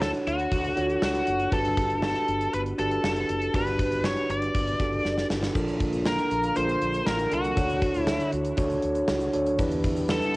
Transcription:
Already playing: D2 D4 F#4 A4 C#5
0.02 A4, snare
0.14 closed hi-hat
0.27 D2 F#4, closed hi-hat
0.39 closed hi-hat
0.52 D2, kick, closed hi-hat
0.64 closed hi-hat
0.76 D2 D4 F4 A4 C#5, closed hi-hat
0.82 F#4
0.90 closed hi-hat
1.02 C#2 F#4, snare
1.14 closed hi-hat
1.27 F#1, closed hi-hat
1.40 closed hi-hat
1.51 G1 D4 F#4 G4 A4 B4, kick, closed hi-hat
1.65 closed hi-hat
1.77 kick, closed hi-hat
1.90 closed hi-hat
2.02 A4, snare
2.15 closed hi-hat
2.28 G1, closed hi-hat
2.41 closed hi-hat
2.54 G1 B4, closed hi-hat
2.66 closed hi-hat
2.78 G1 D4 F#4 G4 A4 B4, closed hi-hat
2.91 closed hi-hat
3.04 F#1, snare
3.16 closed hi-hat
3.29 F#1, closed hi-hat
3.42 closed hi-hat
3.54 G1 D4 F#4 G4 B4, kick, closed hi-hat
3.67 closed hi-hat
3.79 kick, closed hi-hat
3.92 closed hi-hat
4.04 C#5, snare
4.17 closed hi-hat
4.29 G1 D5, closed hi-hat
4.42 closed hi-hat
4.55 G1, kick, closed hi-hat
4.67 closed hi-hat
4.80 G1 D4 F#4 G4 A4, kick, closed hi-hat
4.92 closed hi-hat
5.05 F#1, snare
5.18 snare
5.30 G1, snare
5.43 snare
5.54 A#1 D3 A#3 D4 F4 A4 A#4, kick, crash, shaker
5.68 closed hi-hat, shaker
5.80 kick, closed hi-hat
5.93 closed hi-hat, shaker
6.05 A#4, snare, shaker
6.18 closed hi-hat, shaker
6.30 A#1, closed hi-hat, shaker
6.43 closed hi-hat, shaker
6.55 A#1 D4 F4 A4 A#4 C5, closed hi-hat, shaker
6.68 closed hi-hat, shaker
6.81 A#1, closed hi-hat
6.93 closed hi-hat, shaker
7.06 A1 A#4, snare, shaker
7.19 closed hi-hat, shaker
7.31 C2 D4 F4 F#4 A4 A#4, closed hi-hat
7.44 closed hi-hat, shaker
7.56 D2 D4 F#4 A4 C#5, kick, closed hi-hat, shaker
7.70 closed hi-hat, shaker
7.82 kick, closed hi-hat
7.94 closed hi-hat, shaker
8.01 E4
8.07 snare, shaker
8.20 closed hi-hat, shaker
8.33 D2, closed hi-hat, shaker
8.45 closed hi-hat, shaker
8.57 D2 D4 F#4 A4 C#5, kick, closed hi-hat, shaker
8.70 closed hi-hat, shaker
8.82 D2, closed hi-hat
8.95 closed hi-hat, shaker
9.08 C#2, snare, shaker
9.21 closed hi-hat, shaker
9.33 D2 D4 F#4 A4 C#5, closed hi-hat
9.46 closed hi-hat, shaker
9.58 E2 D3 G3 B3 D4 E4 G4 B4, kick, closed hi-hat, shaker
9.71 closed hi-hat, shaker
9.84 kick, closed hi-hat
9.96 closed hi-hat, shaker
10.08 A4, snare, shaker
10.22 closed hi-hat, shaker

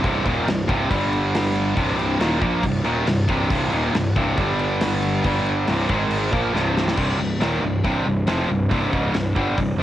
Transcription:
0.04 C1 C2 G2 C3, kick, crash
0.25 D#1 D#2 A#2 D#3, kick, crash
0.46 C1 C2 G2, snare, crash
0.67 C1 C2 G2 C3, kick, crash
0.90 G1 G2 D3 G3, kick, crash
1.13 crash
1.34 snare, crash
1.55 crash
1.75 C1 C2 G2 C3, kick, crash
1.99 crash
2.19 D#1 D#2 A#2 D#3, snare, crash
2.40 A#1 A#2 F3 A#3, kick, crash
2.62 C1 C2 G2, kick, crash
2.84 D#1 D#2 A#2 D#3, crash
3.06 C1 C2 G2, snare, crash
3.28 C1 C2 G2 C3, kick, crash
3.50 C1 C2 G2 C3, kick, crash
3.71 D#1 D#2 A#2 D#3, crash
3.94 C1 C2 G2, snare, crash
4.16 C1 C2 G2 C3, kick, crash
4.37 G1 G2 D3 G3, kick, crash
4.59 crash
4.81 snare, crash
5.02 crash
5.23 G1 G2 D3 G3, kick, crash
5.46 crash
5.67 C1 C2 G2 C3, snare, crash
5.89 G#1 G#2 D#3 G#3, kick, crash
6.10 crash
6.32 A#1 A#2 F3 A#3, kick, crash
6.53 C1 C2 G2 C3, snare
6.77 snare
6.88 snare
6.97 C1 C2 G2 C3, kick, crash
7.18 C1 C2 G2
7.40 D#1 D#2 A#2 D#3, snare, open hi-hat
7.62 C1 C2 G2
7.84 C1 C2 G2 C3, kick, open hi-hat
8.05 C1 C2 G2
8.27 F1 F2 C3 F3, snare, open hi-hat
8.49 C1 C2 G2
8.71 C1 C2 G2 C3, kick, open hi-hat
8.93 C#1 C#2 G#2 C#3, kick
9.14 C1 C2 G2, snare, open hi-hat
9.36 G1 G2 D3 G3, kick
9.58 C1 C2 G2, kick, open hi-hat
9.78 F1 F2 C3

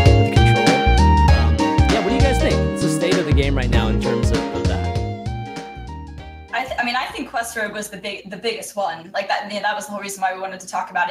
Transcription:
Already playing: G#3 C#4 F4 A#4 F5
0.05 G#2 G#3 C#4 F4 A#4, kick, closed hi-hat, tambourine, cowbell
0.36 A#2 G5, kick, closed hi-hat, tambourine
0.55 G#4 A#4 C#5, closed hi-hat
0.67 snare, clap, closed hi-hat, tambourine, cowbell
0.86 A#1
0.97 D#2 G3 C#4 D#4 A#4 A#5, closed hi-hat, tambourine
1.17 D2, closed hi-hat
1.28 D#2 D#4 G4 C#5 G#5, kick, closed hi-hat, cowbell
1.58 G3 C#4 D#4 G4 A#4 C#5 A#5, closed hi-hat, tambourine
1.78 C#2 G5, kick, closed hi-hat
1.89 D#4 G4 C#5 F5, snare, clap, closed hi-hat, tambourine, cowbell
2.09 A#1 G3 C#4 D#4 A#4
2.20 A#1 G5, kick, open hi-hat, tambourine
2.39 D#4 G4 C#5 D#5, closed hi-hat
2.50 D#2 G3 C#4 D#4 A#4 C#5, closed hi-hat, tambourine, cowbell
2.81 D#3, closed hi-hat, tambourine
3.01 D#4 G4 C#5, closed hi-hat
3.12 snare, clap, closed hi-hat, tambourine, cowbell
3.32 D#2, kick
3.42 G#1, closed hi-hat, tambourine
3.62 A1, closed hi-hat
3.73 A#1 G#3 C#4 F4 G#4 A#4, kick, closed hi-hat, cowbell
4.03 G#3 C#4 F4 G#4 A#4 C5, closed hi-hat, tambourine
4.23 G#1 D#5, kick, closed hi-hat
4.34 C#4 G#4 A#4 F5, snare, clap, closed hi-hat, tambourine, cowbell
4.54 F2 G#3 C#4 F4 A#4
4.65 F2 F5, kick, snare, open hi-hat, tambourine
4.84 C#4 G#4 A#4, closed hi-hat
4.95 G#2 G#3 C4 F4 A#4, kick, closed hi-hat, tambourine, cowbell
5.03 C#4
5.26 A#2 G5, kick, closed hi-hat, tambourine
5.45 C#4 G#4 A#4, closed hi-hat
5.56 snare, clap, closed hi-hat, tambourine, cowbell
5.76 A#1
5.87 D#2 G3 C#4 D#4 A#4 A#5, closed hi-hat, tambourine
6.07 D2 G#5, closed hi-hat
6.18 D#2 C#4 D#4 G4 G5, kick, closed hi-hat, cowbell
6.48 G3 C#4 D#4 G4 A#4 C6, closed hi-hat, tambourine
6.68 C#2, kick, closed hi-hat
6.79 C#4 D#4 G4, snare, clap, closed hi-hat, tambourine, cowbell
6.99 A#1 G3 C#4 D#4 C5
7.10 A#1, kick, snare, open hi-hat, tambourine
7.29 C#4 D#4 G4 A#5, closed hi-hat
7.40 D#2 G3 C#4 D#4 A#4, closed hi-hat, tambourine, cowbell
7.71 D#3, closed hi-hat, tambourine
7.90 C#4 D#4 G4, closed hi-hat

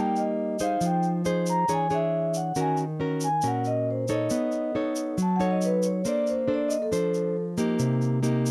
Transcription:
Already playing: G3 A#3 D#4 G4
0.00 G5
0.16 D#5, shaker
0.59 D#4 G#4 C5 F5, shaker
0.81 F3, shaker
0.86 G5
1.03 shaker
1.25 D#4 G#4 C5, shaker
1.46 A#5, shaker
1.68 E3 D4 G#4 C#5, shaker
1.73 G#5
1.90 D4 G#4 C#5 E5, shaker
2.34 F#5, shaker
2.55 D#3 C#4 F#4 A#4, shaker
2.60 G#5
2.77 shaker
3.00 C#4 F#4 A#4
3.21 G#5, shaker
3.42 A#2 C#4 F#4 A#4, shaker
3.48 F#5
3.64 D#5, shaker
3.91 C5
4.08 D#4 A4 C#5 D#5, shaker
4.30 B3, shaker
4.52 shaker
4.75 D#4 A4 C#5
4.96 shaker
5.18 F#3, shaker
5.22 A5
5.36 D#4 F#5, shaker
5.40 A4 C#5
5.51 D#5
5.61 B4, shaker
5.83 C#5, shaker
6.05 A#3 D4 A4 C5 D5, shaker
6.27 C5, shaker
6.48 D4 A4 C5
6.54 D5
6.68 D#5, shaker
6.82 A4
6.91 F3 D4 A4 C5, shaker
7.14 shaker
7.58 A#3 D#4 G4, shaker
7.79 C3, shaker
8.02 shaker
8.23 A#3 D#4 G4, shaker
8.46 shaker

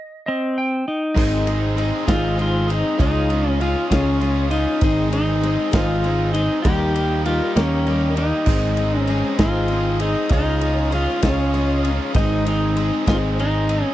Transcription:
Already playing: D#5
0.26 C4 D#5
0.58 G5
0.88 D#4
1.14 G#1 G#2 D#3 G#3 C4 D#4 G#4 C5 D#5 G#5 D#6, kick, crash
1.18 G#4
1.46 G#3 C4 D#4 G#4, ride
1.77 G#3 C4 D#4 G#4, ride
2.07 G#1 G#2 D#3 G#3 C4 D#4 F4 G#4 C5 D#5, kick, snare, ride
2.38 G#3 C4 D#4 F4 G#4, ride
2.68 G#3 C4 D#4 G#4, ride
2.98 C#2 C#3 G#3 C#4 D#4 F4 G#4 C#5 D#5 F5 D#6, kick, ride
3.29 C#4 D#4 F4 G#4, ride
3.49 C#4
3.60 G#3 C#4 D#4 F4 G#4, ride
3.90 C#2 C#3 G#3 C#4 D#4 F4 G#4 C#5 D#5, kick, snare, ride
4.20 G#3 C#4 D#4 G#4, ride
4.24 F4
4.50 C#4 D#4 F4 G#4, ride
4.81 G#1 G#2 D#3 G#3 C4 D#4 G#4 C5 D#5 G#5, kick, ride
5.10 G#3 C4 D#4 G#4, ride
5.41 G#3 C4 D#4 G#4, ride
5.71 G#1 G#2 D#3 G#3 C4 D#4 F4 G#4 C5 D#5, kick, snare, ride
5.77 C4
6.02 G#3 C4 D#4, ride
6.06 G#4
6.33 G#3 C4 D#4 G#4, ride
6.63 D#2 D#3 G3 A#3 D#4 G4 A#4 D#5 G5 D#6, kick, ride
6.94 A#3 D#4 G4, ride
7.25 G3 A#3 D#4 F4 G4, ride
7.55 D#2 D#3 G3 A#3 C#4 D#4 G4 A#4 D#5, snare, ride
7.87 G3 A#3 D#4 G4, ride
8.16 D#4 G4, ride
8.20 A#3
8.46 G#1 G#2 D#3 G#3 C4 D#4 G#4 C5 D#5 G#5, kick, crash
8.77 G#3 C4 D#4 G#4, ride
8.99 C#4
9.07 G#3 C4 D#4 G#4, ride
9.39 G#1 G#2 D#3 G#3 C4 D#4 F4 G#4 C5 D#5, kick, snare, ride
9.68 G#3 C4 D#4 G#4, ride
10.00 G#3 C4 D#4 G#4, ride
10.29 C#2 C#3 G#3 C#4 D#4 F4 G#4 C#5 D#5 F5, kick, ride
10.33 G#4
10.61 C#4 D#4 F4 G#4, ride
10.91 G#3 C#4 D#4 F4 G#4, ride
11.22 C#2 C#3 G#3 C#4 D#4 F4 G#4 C#5 D#5, kick, snare, ride
11.53 G#3 C#4 D#4 F4 G#4, ride
11.83 D#4 F4 G#4, ride
11.87 C#4
12.14 G#1 G#2 D#3 G#3 C4 D#4 G#4 C5 D#5 G#5, kick, ride
12.46 G#3 C4 D#4 G#4, ride
12.76 G#3 C4 D#4 G#4, ride
13.06 G#1 G#2 D#3 G#3 C4 D#4 F4 G#4 C5 D#5, kick, snare, ride
13.38 G#3 C4 D#4 G#4, ride
13.68 C4 D#4 G#4, ride
13.72 G#3
13.83 C#4

